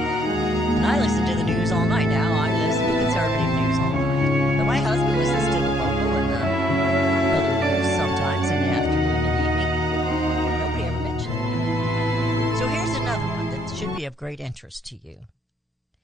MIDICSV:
0, 0, Header, 1, 10, 480
1, 0, Start_track
1, 0, Tempo, 816327
1, 875, Time_signature, 3, 2, 24, 8
1, 3273, Tempo, 855920
1, 3753, Tempo, 811908
1, 7113, Tempo, 834492
1, 7593, Tempo, 892857
1, 8152, End_track
2, 0, Start_track
2, 0, Title_t, "Violin section"
2, 0, Program_c, 0, 48
2, 0, Note_on_c, 0, 82, 68
2, 847, Note_off_c, 0, 82, 0
2, 872, Note_on_c, 0, 81, 75
2, 2302, Note_off_c, 0, 81, 0
2, 2332, Note_on_c, 0, 80, 74
2, 3731, Note_off_c, 0, 80, 0
2, 3752, Note_on_c, 0, 81, 74
2, 5161, Note_off_c, 0, 81, 0
2, 5183, Note_on_c, 0, 82, 61
2, 6603, Note_off_c, 0, 82, 0
2, 6630, Note_on_c, 0, 84, 48
2, 8048, Note_off_c, 0, 84, 0
2, 8074, Note_on_c, 0, 85, 34
2, 8152, Note_off_c, 0, 85, 0
2, 8152, End_track
3, 0, Start_track
3, 0, Title_t, "Violin section"
3, 0, Program_c, 1, 48
3, 0, Note_on_c, 1, 78, 65
3, 850, Note_off_c, 1, 78, 0
3, 874, Note_on_c, 1, 76, 78
3, 2303, Note_off_c, 1, 76, 0
3, 2326, Note_on_c, 1, 77, 77
3, 3728, Note_off_c, 1, 77, 0
3, 3756, Note_on_c, 1, 78, 80
3, 6606, Note_off_c, 1, 78, 0
3, 6632, Note_on_c, 1, 81, 46
3, 8049, Note_off_c, 1, 81, 0
3, 8073, Note_on_c, 1, 81, 36
3, 8152, Note_off_c, 1, 81, 0
3, 8152, End_track
4, 0, Start_track
4, 0, Title_t, "Cello"
4, 0, Program_c, 2, 42
4, 0, Note_on_c, 2, 70, 79
4, 152, Note_off_c, 2, 70, 0
4, 156, Note_on_c, 2, 68, 81
4, 390, Note_off_c, 2, 68, 0
4, 403, Note_on_c, 2, 68, 86
4, 869, Note_on_c, 2, 69, 80
4, 878, Note_off_c, 2, 68, 0
4, 1594, Note_on_c, 2, 71, 83
4, 1603, Note_off_c, 2, 69, 0
4, 1836, Note_on_c, 2, 72, 88
4, 1845, Note_off_c, 2, 71, 0
4, 2315, Note_off_c, 2, 72, 0
4, 2319, Note_on_c, 2, 73, 82
4, 2781, Note_off_c, 2, 73, 0
4, 2785, Note_on_c, 2, 68, 83
4, 3021, Note_on_c, 2, 71, 96
4, 3029, Note_off_c, 2, 68, 0
4, 3137, Note_on_c, 2, 69, 84
4, 3146, Note_off_c, 2, 71, 0
4, 3257, Note_on_c, 2, 68, 91
4, 3266, Note_off_c, 2, 69, 0
4, 3745, Note_off_c, 2, 68, 0
4, 3749, Note_on_c, 2, 76, 112
4, 4461, Note_on_c, 2, 74, 83
4, 4470, Note_off_c, 2, 76, 0
4, 4705, Note_on_c, 2, 73, 81
4, 4713, Note_off_c, 2, 74, 0
4, 4937, Note_on_c, 2, 74, 70
4, 4946, Note_off_c, 2, 73, 0
4, 5179, Note_on_c, 2, 75, 82
4, 5188, Note_off_c, 2, 74, 0
4, 5900, Note_off_c, 2, 75, 0
4, 5904, Note_on_c, 2, 72, 74
4, 6144, Note_on_c, 2, 70, 58
4, 6153, Note_off_c, 2, 72, 0
4, 6385, Note_off_c, 2, 70, 0
4, 6619, Note_on_c, 2, 71, 76
4, 7349, Note_on_c, 2, 69, 53
4, 7357, Note_off_c, 2, 71, 0
4, 7585, Note_on_c, 2, 68, 54
4, 7594, Note_off_c, 2, 69, 0
4, 8062, Note_off_c, 2, 68, 0
4, 8065, Note_on_c, 2, 66, 42
4, 8152, Note_off_c, 2, 66, 0
4, 8152, End_track
5, 0, Start_track
5, 0, Title_t, "Harp"
5, 0, Program_c, 3, 46
5, 0, Note_on_c, 3, 51, 44
5, 0, Note_on_c, 3, 58, 42
5, 0, Note_on_c, 3, 63, 42
5, 0, Note_on_c, 3, 66, 39
5, 770, Note_on_c, 3, 45, 47
5, 795, Note_on_c, 3, 48, 42
5, 822, Note_on_c, 3, 64, 45
5, 840, Note_off_c, 3, 51, 0
5, 848, Note_on_c, 3, 69, 43
5, 854, Note_off_c, 3, 58, 0
5, 868, Note_off_c, 3, 63, 0
5, 880, Note_off_c, 3, 66, 0
5, 2222, Note_on_c, 3, 49, 55
5, 2273, Note_on_c, 3, 65, 48
5, 2293, Note_off_c, 3, 45, 0
5, 2300, Note_on_c, 3, 68, 44
5, 2305, Note_off_c, 3, 48, 0
5, 2319, Note_off_c, 3, 64, 0
5, 2332, Note_off_c, 3, 69, 0
5, 3652, Note_on_c, 3, 42, 50
5, 3676, Note_on_c, 3, 57, 42
5, 3701, Note_on_c, 3, 66, 41
5, 3720, Note_off_c, 3, 49, 0
5, 3727, Note_on_c, 3, 69, 41
5, 3745, Note_off_c, 3, 65, 0
5, 3758, Note_off_c, 3, 68, 0
5, 5082, Note_on_c, 3, 51, 45
5, 5107, Note_on_c, 3, 63, 41
5, 5126, Note_off_c, 3, 66, 0
5, 5133, Note_on_c, 3, 66, 42
5, 5151, Note_off_c, 3, 42, 0
5, 5160, Note_on_c, 3, 70, 41
5, 5163, Note_off_c, 3, 57, 0
5, 5190, Note_off_c, 3, 69, 0
5, 6521, Note_on_c, 3, 45, 38
5, 6549, Note_on_c, 3, 48, 33
5, 6576, Note_on_c, 3, 64, 30
5, 6595, Note_off_c, 3, 51, 0
5, 6608, Note_off_c, 3, 63, 0
5, 6620, Note_off_c, 3, 66, 0
5, 6634, Note_off_c, 3, 70, 0
5, 7974, Note_on_c, 3, 42, 27
5, 7999, Note_on_c, 3, 61, 22
5, 8021, Note_on_c, 3, 66, 22
5, 8040, Note_off_c, 3, 45, 0
5, 8046, Note_on_c, 3, 69, 22
5, 8053, Note_off_c, 3, 48, 0
5, 8065, Note_off_c, 3, 64, 0
5, 8152, Note_off_c, 3, 42, 0
5, 8152, Note_off_c, 3, 61, 0
5, 8152, Note_off_c, 3, 66, 0
5, 8152, Note_off_c, 3, 69, 0
5, 8152, End_track
6, 0, Start_track
6, 0, Title_t, "Viola section"
6, 0, Program_c, 4, 48
6, 0, Note_on_c, 4, 63, 67
6, 854, Note_off_c, 4, 63, 0
6, 870, Note_on_c, 4, 48, 84
6, 2301, Note_off_c, 4, 48, 0
6, 2323, Note_on_c, 4, 61, 79
6, 5159, Note_off_c, 4, 61, 0
6, 5189, Note_on_c, 4, 63, 70
6, 6606, Note_off_c, 4, 63, 0
6, 6631, Note_on_c, 4, 64, 59
6, 8049, Note_off_c, 4, 64, 0
6, 8072, Note_on_c, 4, 66, 36
6, 8152, Note_off_c, 4, 66, 0
6, 8152, End_track
7, 0, Start_track
7, 0, Title_t, "Felt piano"
7, 0, Program_c, 5, 0
7, 0, Control_c, 5, 64, 127
7, 0, Note_on_c, 5, 39, 51
7, 0, Note_on_c, 5, 46, 42
7, 0, Note_on_c, 5, 58, 42
7, 0, Note_on_c, 5, 63, 44
7, 66, Note_on_c, 5, 66, 47
7, 168, Note_off_c, 5, 63, 0
7, 236, Note_on_c, 5, 63, 42
7, 327, Note_off_c, 5, 66, 0
7, 398, Note_off_c, 5, 58, 0
7, 398, Note_on_c, 5, 58, 48
7, 491, Note_off_c, 5, 63, 0
7, 551, Note_off_c, 5, 46, 0
7, 551, Note_on_c, 5, 46, 44
7, 651, Note_off_c, 5, 58, 0
7, 712, Note_on_c, 5, 58, 44
7, 809, Note_off_c, 5, 46, 0
7, 854, Note_off_c, 5, 39, 0
7, 873, Note_on_c, 5, 33, 59
7, 874, Note_off_c, 5, 58, 0
7, 884, Control_c, 5, 64, 0
7, 985, Control_c, 5, 64, 127
7, 1031, Note_on_c, 5, 40, 45
7, 1191, Note_on_c, 5, 60, 47
7, 1292, Note_off_c, 5, 40, 0
7, 1350, Note_on_c, 5, 64, 45
7, 1452, Note_off_c, 5, 60, 0
7, 1507, Note_on_c, 5, 69, 46
7, 1612, Note_off_c, 5, 64, 0
7, 1670, Note_on_c, 5, 64, 46
7, 1772, Note_off_c, 5, 69, 0
7, 1832, Note_on_c, 5, 60, 46
7, 1935, Note_off_c, 5, 64, 0
7, 1997, Note_on_c, 5, 40, 51
7, 2097, Note_off_c, 5, 60, 0
7, 2154, Note_on_c, 5, 60, 45
7, 2258, Note_off_c, 5, 40, 0
7, 2302, Note_off_c, 5, 33, 0
7, 2313, Note_on_c, 5, 37, 62
7, 2320, Note_off_c, 5, 60, 0
7, 2336, Control_c, 5, 64, 0
7, 2435, Control_c, 5, 64, 127
7, 2475, Note_on_c, 5, 44, 48
7, 2635, Note_on_c, 5, 61, 54
7, 2730, Note_off_c, 5, 44, 0
7, 2792, Note_on_c, 5, 65, 54
7, 2887, Note_off_c, 5, 61, 0
7, 2958, Note_on_c, 5, 68, 49
7, 3045, Note_off_c, 5, 65, 0
7, 3111, Note_on_c, 5, 65, 46
7, 3209, Note_off_c, 5, 68, 0
7, 3270, Note_on_c, 5, 61, 50
7, 3366, Note_off_c, 5, 65, 0
7, 3431, Note_on_c, 5, 44, 45
7, 3527, Note_off_c, 5, 61, 0
7, 3592, Note_on_c, 5, 61, 49
7, 3689, Note_off_c, 5, 44, 0
7, 3722, Note_off_c, 5, 37, 0
7, 3751, Note_off_c, 5, 61, 0
7, 3755, Note_on_c, 5, 42, 57
7, 3762, Control_c, 5, 64, 0
7, 3861, Control_c, 5, 64, 127
7, 3914, Note_on_c, 5, 49, 47
7, 4066, Note_on_c, 5, 61, 51
7, 4167, Note_off_c, 5, 49, 0
7, 4226, Note_on_c, 5, 66, 50
7, 4321, Note_off_c, 5, 61, 0
7, 4378, Note_on_c, 5, 69, 51
7, 4481, Note_off_c, 5, 66, 0
7, 4547, Note_on_c, 5, 66, 41
7, 4637, Note_off_c, 5, 69, 0
7, 4695, Note_on_c, 5, 61, 41
7, 4802, Note_off_c, 5, 66, 0
7, 4956, Note_off_c, 5, 61, 0
7, 5022, Note_on_c, 5, 61, 46
7, 5162, Note_off_c, 5, 42, 0
7, 5176, Note_on_c, 5, 39, 51
7, 5182, Note_off_c, 5, 61, 0
7, 5195, Control_c, 5, 64, 0
7, 5278, Control_c, 5, 64, 127
7, 5331, Note_on_c, 5, 46, 38
7, 5501, Note_on_c, 5, 63, 41
7, 5594, Note_off_c, 5, 46, 0
7, 5759, Note_off_c, 5, 63, 0
7, 5819, Note_on_c, 5, 70, 38
7, 5976, Note_on_c, 5, 66, 35
7, 6078, Note_off_c, 5, 70, 0
7, 6138, Note_on_c, 5, 63, 35
7, 6237, Note_off_c, 5, 66, 0
7, 6302, Note_on_c, 5, 46, 36
7, 6398, Note_off_c, 5, 63, 0
7, 6455, Note_on_c, 5, 63, 32
7, 6561, Note_off_c, 5, 46, 0
7, 6599, Note_off_c, 5, 39, 0
7, 6621, Note_off_c, 5, 63, 0
7, 6622, Note_on_c, 5, 45, 41
7, 6638, Control_c, 5, 64, 0
7, 6733, Control_c, 5, 64, 127
7, 6780, Note_on_c, 5, 52, 34
7, 6947, Note_on_c, 5, 48, 35
7, 7042, Note_off_c, 5, 52, 0
7, 7112, Note_on_c, 5, 64, 32
7, 7205, Note_off_c, 5, 48, 0
7, 7270, Note_on_c, 5, 69, 27
7, 7365, Note_off_c, 5, 64, 0
7, 7431, Note_on_c, 5, 64, 28
7, 7526, Note_off_c, 5, 69, 0
7, 7595, Note_on_c, 5, 60, 26
7, 7685, Note_off_c, 5, 64, 0
7, 7749, Note_on_c, 5, 52, 27
7, 7843, Note_off_c, 5, 60, 0
7, 7908, Note_on_c, 5, 60, 24
7, 8004, Note_off_c, 5, 52, 0
7, 8044, Note_off_c, 5, 45, 0
7, 8068, Note_on_c, 5, 42, 30
7, 8070, Note_off_c, 5, 60, 0
7, 8079, Control_c, 5, 64, 0
7, 8152, Note_off_c, 5, 42, 0
7, 8152, End_track
8, 0, Start_track
8, 0, Title_t, "Cello section"
8, 0, Program_c, 6, 48
8, 0, Note_on_c, 6, 58, 65
8, 154, Note_off_c, 6, 58, 0
8, 156, Note_on_c, 6, 56, 63
8, 387, Note_off_c, 6, 56, 0
8, 394, Note_on_c, 6, 56, 77
8, 865, Note_off_c, 6, 56, 0
8, 878, Note_on_c, 6, 57, 65
8, 1602, Note_off_c, 6, 57, 0
8, 1604, Note_on_c, 6, 59, 74
8, 1845, Note_off_c, 6, 59, 0
8, 1845, Note_on_c, 6, 60, 76
8, 2328, Note_off_c, 6, 60, 0
8, 2331, Note_on_c, 6, 61, 70
8, 2799, Note_off_c, 6, 61, 0
8, 2801, Note_on_c, 6, 56, 74
8, 3029, Note_off_c, 6, 56, 0
8, 3034, Note_on_c, 6, 59, 75
8, 3152, Note_off_c, 6, 59, 0
8, 3155, Note_on_c, 6, 57, 69
8, 3274, Note_off_c, 6, 57, 0
8, 3278, Note_on_c, 6, 56, 73
8, 3745, Note_off_c, 6, 56, 0
8, 3757, Note_on_c, 6, 64, 78
8, 4455, Note_off_c, 6, 64, 0
8, 4476, Note_on_c, 6, 62, 68
8, 4708, Note_on_c, 6, 61, 68
8, 4710, Note_off_c, 6, 62, 0
8, 4947, Note_off_c, 6, 61, 0
8, 4958, Note_on_c, 6, 62, 67
8, 5190, Note_off_c, 6, 62, 0
8, 5190, Note_on_c, 6, 63, 66
8, 5893, Note_off_c, 6, 63, 0
8, 5914, Note_on_c, 6, 60, 58
8, 6149, Note_off_c, 6, 60, 0
8, 6152, Note_on_c, 6, 58, 49
8, 6389, Note_off_c, 6, 58, 0
8, 6631, Note_on_c, 6, 59, 57
8, 7328, Note_off_c, 6, 59, 0
8, 7350, Note_on_c, 6, 57, 44
8, 7589, Note_on_c, 6, 56, 48
8, 7592, Note_off_c, 6, 57, 0
8, 8068, Note_off_c, 6, 56, 0
8, 8073, Note_on_c, 6, 54, 34
8, 8152, Note_off_c, 6, 54, 0
8, 8152, End_track
9, 0, Start_track
9, 0, Title_t, "French horn section"
9, 0, Program_c, 7, 60
9, 0, Note_on_c, 7, 58, 66
9, 0, Note_on_c, 7, 66, 64
9, 852, Note_off_c, 7, 66, 0
9, 854, Note_off_c, 7, 58, 0
9, 878, Note_on_c, 7, 48, 67
9, 880, Note_on_c, 7, 64, 70
9, 2305, Note_off_c, 7, 48, 0
9, 2305, Note_off_c, 7, 64, 0
9, 2326, Note_on_c, 7, 65, 76
9, 2327, Note_on_c, 7, 56, 70
9, 3659, Note_off_c, 7, 56, 0
9, 3659, Note_off_c, 7, 65, 0
9, 3755, Note_on_c, 7, 66, 67
9, 3756, Note_on_c, 7, 57, 69
9, 5163, Note_off_c, 7, 57, 0
9, 5181, Note_on_c, 7, 58, 55
9, 6602, Note_off_c, 7, 58, 0
9, 6605, Note_off_c, 7, 66, 0
9, 6635, Note_on_c, 7, 48, 49
9, 6639, Note_on_c, 7, 64, 50
9, 8050, Note_off_c, 7, 48, 0
9, 8071, Note_on_c, 7, 69, 35
9, 8073, Note_on_c, 7, 57, 32
9, 8074, Note_off_c, 7, 64, 0
9, 8152, Note_off_c, 7, 57, 0
9, 8152, Note_off_c, 7, 69, 0
9, 8152, End_track
10, 0, Start_track
10, 0, Title_t, "Double bass section"
10, 0, Program_c, 8, 48
10, 0, Note_on_c, 8, 39, 68
10, 851, Note_off_c, 8, 39, 0
10, 874, Note_on_c, 8, 33, 64
10, 2302, Note_off_c, 8, 33, 0
10, 2330, Note_on_c, 8, 37, 68
10, 3730, Note_off_c, 8, 37, 0
10, 3754, Note_on_c, 8, 42, 71
10, 5162, Note_off_c, 8, 42, 0
10, 5187, Note_on_c, 8, 39, 61
10, 6605, Note_off_c, 8, 39, 0
10, 6627, Note_on_c, 8, 33, 53
10, 8047, Note_off_c, 8, 33, 0
10, 8069, Note_on_c, 8, 30, 36
10, 8152, Note_off_c, 8, 30, 0
10, 8152, End_track
0, 0, End_of_file